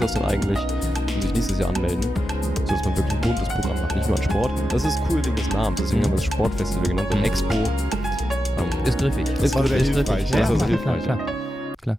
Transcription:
Already playing: analog synth pad B3 D#4
0.00 analog synth bass B1, nylon-string guitar B3 C#4 D#4 F#4 A#4, grand piano F5, kick, high bongo, shaker
0.16 closed hi-hat, low woodblock, shaker
0.29 high bongo, high conga, low conga, shaker
0.42 analog synth bass B1, kick, closed hi-hat, shaker
0.55 grand piano D#5, shaker
0.69 closed hi-hat, high bongo, shaker
0.82 analog synth bass B1, low conga, shaker
0.95 closed hi-hat, high bongo, high conga, low woodblock, shaker
1.08 snare, shaker
1.22 analog synth bass F#1, closed hi-hat, shaker
1.35 high bongo, high conga, shaker
1.49 analog synth bass F#1, closed hi-hat, shaker
1.62 high bongo, shaker
1.75 analog synth bass B1, nylon-string guitar B3 C#4 D#4 F#4 B4, closed hi-hat, high conga, low woodblock, shaker
1.89 kick, shaker
2.02 closed hi-hat, high bongo, shaker
2.15 analog synth bass C#2, analog synth pad C#3 C#4 C5, nylon-string guitar G#3 C#4 D#4 F4 C5, kick, high bongo, shaker
2.29 closed hi-hat, low woodblock, shaker
2.43 high conga, low conga, shaker
2.56 analog synth bass C#2, kick, closed hi-hat, high bongo, shaker
2.69 grand piano G#5, shaker
2.83 closed hi-hat, high bongo, shaker
2.96 analog synth bass C#2, low conga, shaker
3.09 closed hi-hat, high conga, low woodblock, shaker
3.23 grand piano F5, snare, high bongo, shaker
3.37 analog synth bass G#1, closed hi-hat, shaker
3.50 grand piano F#5, high bongo, high conga, shaker
3.63 analog synth bass C#2, nylon-string guitar G#3 C#4 D#4 F4 C5, closed hi-hat, shaker
3.76 shaker
3.90 analog synth bass C#2, closed hi-hat, high bongo, high conga, low woodblock, shaker
4.03 shaker
4.17 closed hi-hat, high bongo, shaker
4.28 analog synth bass C#2, nylon-string guitar G#3 C#4 D#4 F4 C5, grand piano G#5, kick, shaker
4.44 closed hi-hat, shaker
4.57 high bongo, high conga, low conga, shaker
4.70 analog synth bass C#2, kick, closed hi-hat, low woodblock, shaker
4.83 grand piano G#5, high bongo, shaker
4.97 closed hi-hat, shaker
5.10 analog synth bass C#2, low conga, shaker
5.24 closed hi-hat, high bongo, high conga, shaker
5.37 snare, shaker
5.51 analog synth bass G#1, closed hi-hat, high bongo, low woodblock, shaker
5.64 high conga, shaker
5.77 analog synth bass C#2, nylon-string guitar G#3 C#4 D#4 F4 C5, closed hi-hat, shaker
5.90 high bongo, shaker
6.04 analog synth bass C#2, closed hi-hat, high conga, shaker
6.18 kick, high bongo, shaker
6.31 closed hi-hat, low woodblock, shaker
6.44 analog synth bass F#1, analog synth pad F#3 G#4 A#4, nylon-string guitar G#3 C#4 F4 F#4 A#4, kick, shaker
6.58 closed hi-hat, high bongo, shaker
6.71 high conga, low conga, shaker
6.85 analog synth bass F#1, kick, closed hi-hat, high bongo, shaker
6.98 grand piano C#5, shaker
7.12 closed hi-hat, low woodblock, shaker
7.24 analog synth bass F#1, high bongo, low conga, shaker
7.38 closed hi-hat, high conga, shaker
7.50 grand piano F5, snare, high bongo, shaker
7.65 analog synth bass C#2, closed hi-hat, shaker
7.78 high conga, shaker
7.92 analog synth bass F#1, nylon-string guitar G#3 C#4 F4 F#4 A#4, closed hi-hat, high bongo, low woodblock, shaker
8.04 grand piano G#5, shaker
8.19 analog synth bass B1, closed hi-hat, high bongo, high conga, shaker
8.30 analog synth pad B3 D#4, grand piano C#5, shaker
8.45 closed hi-hat, shaker
8.58 analog synth bass B1, nylon-string guitar B3 C#4 D#4 F#4 A#4, kick, high bongo, shaker
8.72 closed hi-hat, low woodblock, shaker
8.85 high bongo, high conga, low conga, shaker
8.99 analog synth bass B1, kick, closed hi-hat, shaker
9.12 shaker
9.26 closed hi-hat, high bongo, shaker
9.39 analog synth bass B1, kick, low conga, shaker
9.53 closed hi-hat, high bongo, high conga, low woodblock, shaker
9.66 snare, shaker
9.79 analog synth bass F#1, closed hi-hat, shaker
9.93 high bongo, high conga, shaker
10.06 analog synth bass F#1, closed hi-hat, shaker
10.20 high bongo, shaker
10.33 analog synth bass B1, nylon-string guitar B3 C#4 D#4 F#4 B4, closed hi-hat, high conga, low woodblock, shaker
10.46 kick, shaker
10.60 closed hi-hat, high bongo, shaker
10.71 analog synth pad C#3 D#4 F4 D#5, nylon-string guitar G#3 C#4 D#4 F4 D#5, grand piano C5
11.19 grand piano D#5
11.27 grand piano C#5

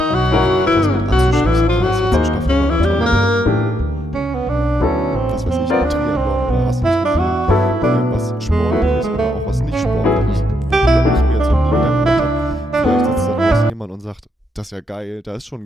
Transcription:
Already playing: tenor saxophone D#3 D#4
0.10 upright bass B1, tenor saxophone F#3
0.15 tenor saxophone F#4
0.31 grand piano C#4 E4 F#4 A#4
0.43 upright bass F#1
0.67 tenor saxophone E3 E4
0.76 upright bass G1
1.11 upright bass B1, tenor saxophone F#4
1.15 tenor saxophone F#3
1.32 tenor saxophone D3 D4
1.44 upright bass A1, tenor saxophone E3 E4
1.67 tenor saxophone F3 F4
1.78 upright bass G#1, tenor saxophone F#3
1.83 tenor saxophone F#4
2.12 upright bass D#2, grand piano A#3 D#4 G#4 C5
2.45 upright bass C#2, tenor saxophone C#3 C#4
2.67 tenor saxophone E3 E4
2.79 upright bass E2, tenor saxophone G3
2.85 tenor saxophone G4
3.00 tenor saxophone A#3
3.06 tenor saxophone A#4
3.12 upright bass G2
3.45 upright bass A2, grand piano E3 A3 D4 G4
3.79 upright bass D2
4.13 upright bass C#2, tenor saxophone C#4
4.35 tenor saxophone B3
4.47 upright bass B1, tenor saxophone D4
4.80 upright bass D2, grand piano F#3 B3 E4 A4, tenor saxophone C#4
5.13 upright bass A1, tenor saxophone C4
5.46 upright bass E2
5.50 tenor saxophone C4
5.70 tenor saxophone B3, grand piano C4 F4 A#4 D5
5.81 upright bass D2, tenor saxophone D4
6.15 upright bass C2, tenor saxophone C4
6.48 upright bass B1, tenor saxophone B3
6.82 upright bass F#2, tenor saxophone E4
7.05 tenor saxophone D4
7.14 upright bass E2, tenor saxophone F#4
7.48 upright bass G2, grand piano F#3 B3 E4 A4, tenor saxophone E4
7.82 upright bass B2, grand piano F#3 B3 E4 A4, tenor saxophone D4
8.14 upright bass A2
8.48 upright bass E2, tenor saxophone G#3
8.71 grand piano F#3 B3 E4 B4, tenor saxophone A3
8.82 upright bass D2, tenor saxophone B3
9.02 tenor saxophone G#3, muted upright bass stroke
9.14 upright bass C#2
9.18 tenor saxophone A3
9.48 upright bass B1
9.60 upright bass A1
9.72 upright bass G#1, tenor saxophone C#4
9.83 upright bass A1, tenor saxophone A3
10.04 grand piano F#3 B3 E4 G#4
10.16 upright bass G#1
10.49 upright bass C#2
10.72 tenor saxophone G4
10.82 upright bass B1
10.87 tenor saxophone E4
11.05 grand piano E3 A3 D4 F#4
11.16 upright bass C2
11.40 tenor saxophone D4
11.50 upright bass D2, tenor saxophone C4
11.71 grand piano E3 A3 D4 F#4, tenor saxophone D4
11.83 upright bass B1
12.05 tenor saxophone E4
12.17 upright bass C#2, tenor saxophone D4
12.51 upright bass D2
12.73 tenor saxophone D4
12.84 upright bass E2, grand piano E3 A3 D4 F#4, tenor saxophone B3
13.05 tenor saxophone C4
13.17 upright bass F#2
13.38 tenor saxophone E4
13.51 upright bass A2, tenor saxophone D4

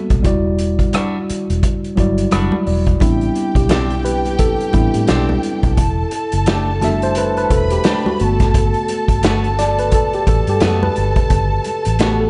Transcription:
Already playing: tine electric piano G3 A#3 B3 F#4 A4
0.10 fingered electric bass B1, kick, closed hi-hat
0.22 fingered electric bass E1, tine electric piano G3 E4 F#4, kick, closed hi-hat, muted conga
0.26 tine electric piano D5
0.59 closed hi-hat
0.79 kick, closed hi-hat
0.93 clean electric guitar G3 D4 F#4, cross-stick, closed hi-hat, high conga
1.30 muted fingered electric bass stroke, closed hi-hat
1.50 fingered electric bass E1, closed hi-hat
1.63 kick, closed hi-hat
1.84 closed hi-hat
1.96 fingered electric bass G1, tine electric piano F#3 E4 F#4, kick, closed hi-hat, muted conga
2.00 tine electric piano G3 D5
2.18 closed hi-hat
2.31 fingered electric bass F#1, clean electric guitar G3 D4 F#4, tine electric piano B5, cross-stick, closed hi-hat, high conga
2.52 high conga
2.67 fingered electric bass E1, tine electric piano D5, open hi-hat
2.86 kick, closed hi-hat
3.00 fingered electric bass A1, tine electric piano G3 B3 C4 D4 E4, violin section G4 G5, kick, closed hi-hat, muted conga
3.21 closed hi-hat
3.35 closed hi-hat
3.55 fingered electric bass B1, tine electric piano G4, kick, closed hi-hat
3.69 clean electric guitar C4 D4 G4, snare, closed hi-hat, high conga
3.90 closed hi-hat
4.05 tine electric piano B4, closed hi-hat
4.25 closed hi-hat
4.39 tine electric piano A4, kick, closed hi-hat
4.60 closed hi-hat
4.73 fingered electric bass A1, tine electric piano G3 B3 C4 D4 E4, kick, closed hi-hat, muted conga
4.94 fingered electric bass A2, closed hi-hat
5.07 fingered electric bass B1, clean electric guitar C4 D4 G4, snare, closed hi-hat, high conga
5.29 high conga
5.43 closed hi-hat
5.63 fingered electric bass B1, kick, closed hi-hat
5.77 fingered electric bass E1, violin section A4 A5, kick, closed hi-hat, muted conga
6.11 closed hi-hat
6.32 fingered electric bass F#1, closed hi-hat
6.46 clean electric guitar A3 D4 G4, snare, closed hi-hat, high conga
6.81 tine electric piano G3 A3 D4 F#4 E5, snare, closed hi-hat, low conga
7.02 tine electric piano C5, closed hi-hat
7.15 tine electric piano B4, closed hi-hat
7.37 tine electric piano B4, closed hi-hat
7.50 fingered electric bass E1, tine electric piano A4, violin section B4 B5, kick, closed hi-hat, muted conga
7.70 tine electric piano G4, closed hi-hat
7.84 clean electric guitar A3 D4 G4, snare, closed hi-hat, high conga
8.06 tine electric piano F#4, high conga
8.19 fingered electric bass G1, tine electric piano A3 B3 F#4, violin section A4 A5, closed hi-hat
8.40 kick, snare, closed hi-hat
8.54 kick, closed hi-hat, muted conga
8.74 closed hi-hat
8.88 closed hi-hat, muted conga
9.08 fingered electric bass G1, kick, closed hi-hat
9.23 clean electric guitar A3 B3 F#4, snare, closed hi-hat, high conga
9.44 closed hi-hat
9.59 tine electric piano D5, snare, closed hi-hat
9.79 tine electric piano B4, closed hi-hat
9.92 tine electric piano A4, kick, closed hi-hat
10.13 tine electric piano G4, closed hi-hat
10.27 fingered electric bass A1, tine electric piano A4, kick, closed hi-hat, muted conga
10.47 fingered electric bass G2, tine electric piano G4, closed hi-hat
10.60 fingered electric bass F#2, clean electric guitar A3 B3 F#4, snare, closed hi-hat, high conga
10.83 tine electric piano B4, high conga
10.96 fingered electric bass G1, closed hi-hat
11.16 kick, closed hi-hat
11.30 fingered electric bass G1, kick, closed hi-hat, muted conga
11.64 closed hi-hat, muted conga
11.85 fingered electric bass A1, closed hi-hat
11.99 tine electric piano A3 B3 F#4 G4, clean electric guitar A3 B3 F#4, snare, closed hi-hat, high conga
12.20 tine electric piano A4

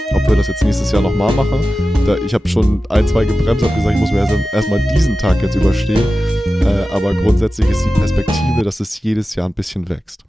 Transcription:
Already playing: synth arpeggio sound D#4, lead electric guitar D#5
0.11 fingered electric bass C2
0.28 synth arpeggio sound F4, lead electric guitar D#5, kick, closed hi-hat
0.61 fingered electric bass A#1, synth arpeggio sound C#4, lead electric guitar C#5, kick, closed hi-hat
0.94 synth arpeggio sound D#4, lead electric guitar G#4, kick, closed hi-hat
1.28 fingered electric bass G#1, synth arpeggio sound F4, lead electric guitar G#4, snare, closed hi-hat
1.62 snare, closed hi-hat
1.78 fingered electric bass F2
1.95 synth arpeggio sound C#4, kick, snare, closed hi-hat
2.29 closed hi-hat
2.45 fingered electric bass F2
2.62 synth arpeggio sound F4, kick, closed hi-hat
2.95 fingered electric bass F1, synth arpeggio sound F4, lead electric guitar G#4, kick, closed hi-hat
3.28 synth arpeggio sound D#4, closed hi-hat
3.61 fingered electric bass D#2, lead electric guitar F5, snare, closed hi-hat
3.95 synth arpeggio sound C4, closed hi-hat
4.12 fingered electric bass C2
4.29 lead electric guitar D#5, closed hi-hat
4.62 synth arpeggio sound D#4, closed hi-hat
4.78 fingered electric bass C2
4.96 synth arpeggio sound F4, lead electric guitar D#5, kick, closed hi-hat
5.27 fingered electric bass A#1, synth arpeggio sound C#4, lead electric guitar C5, kick, closed hi-hat
5.61 synth arpeggio sound D#4, kick, closed hi-hat
5.95 fingered electric bass G#1, synth arpeggio sound F4, lead electric guitar A#4, snare, closed hi-hat
6.29 closed hi-hat
6.46 fingered electric bass F2
6.61 synth arpeggio sound C#4, kick, closed hi-hat
6.96 closed hi-hat
7.11 fingered electric bass F2
7.28 synth arpeggio sound F4, kick, closed hi-hat
7.62 fingered electric bass F1, synth arpeggio sound F4, lead electric guitar C5, kick, closed hi-hat
7.95 synth arpeggio sound D#4, closed hi-hat
8.28 fingered electric bass D#2, lead electric guitar G#5, snare, closed hi-hat

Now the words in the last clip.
Ob wir das jetzt nächstes Jahr nochmal machen, da, ich habe schon ein, zwei gebremst, habe gesagt, ich muss mir erst erstmal diesen Tag jetzt überstehen. Äh, aber grundsätzlich ist die Perspektive, dass es jedes Jahr ein bisschen wächst.